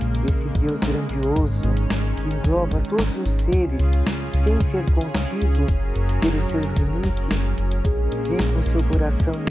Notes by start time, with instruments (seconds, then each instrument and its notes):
Already playing: analog synth pad C#3 G#3 A#3
0.01 analog synth bass A#1, closed hi-hat
0.15 closed hi-hat
0.28 analog synth bass A#1, kick, closed hi-hat
0.55 analog synth bass A#1, kick, closed hi-hat
0.69 closed hi-hat
0.82 analog synth bass A#1, snare, closed hi-hat
1.09 analog synth bass A#1, closed hi-hat
1.23 closed hi-hat
1.36 analog synth bass G#1, analog synth pad D#3 C#4, kick, closed hi-hat
1.63 analog synth bass G#1, closed hi-hat
1.77 closed hi-hat
1.90 analog synth bass G#1, snare, closed hi-hat
2.17 analog synth bass G#1, closed hi-hat
2.31 closed hi-hat
2.44 analog synth bass G#1, kick, closed hi-hat
2.71 analog synth bass G#1, kick, closed hi-hat
2.85 closed hi-hat
2.98 analog synth bass G#1, snare, closed hi-hat
3.25 analog synth bass G#1, closed hi-hat
3.39 closed hi-hat
3.52 analog synth bass C#2, analog synth pad C#3 C#4 F4 G#4, kick, closed hi-hat
3.79 analog synth bass C#2, closed hi-hat
3.93 closed hi-hat
4.06 analog synth bass C#2, snare, closed hi-hat
4.34 analog synth bass C#2, closed hi-hat
4.47 closed hi-hat
4.60 analog synth bass C#2, kick, closed hi-hat
4.87 analog synth bass C#2, kick, closed hi-hat
5.01 closed hi-hat
5.14 analog synth bass C#2, snare, closed hi-hat
5.42 analog synth bass C#2, closed hi-hat
5.55 closed hi-hat
5.68 analog synth bass F#1, analog synth pad F#3 A#4, kick, closed hi-hat
5.96 analog synth bass F#1, closed hi-hat
6.09 closed hi-hat
6.22 analog synth bass F#1, snare, closed hi-hat
6.49 analog synth bass F#1, closed hi-hat
6.63 closed hi-hat
6.76 analog synth bass F#1, kick, closed hi-hat
7.04 analog synth bass F#1, kick, snare, closed hi-hat
7.17 closed hi-hat
7.31 analog synth bass F#1, snare, closed hi-hat
7.58 analog synth bass F#1, closed hi-hat
7.71 closed hi-hat
7.84 analog synth bass A#1, analog synth pad G#3 A#3, soft synth lead G#4, kick, closed hi-hat
8.12 analog synth bass A#1, closed hi-hat
8.25 closed hi-hat
8.39 analog synth bass A#1, snare, closed hi-hat
8.66 analog synth bass A#1, closed hi-hat
8.79 closed hi-hat
8.93 analog synth bass A#1, kick, closed hi-hat
9.20 analog synth bass A#1, kick, closed hi-hat
9.34 closed hi-hat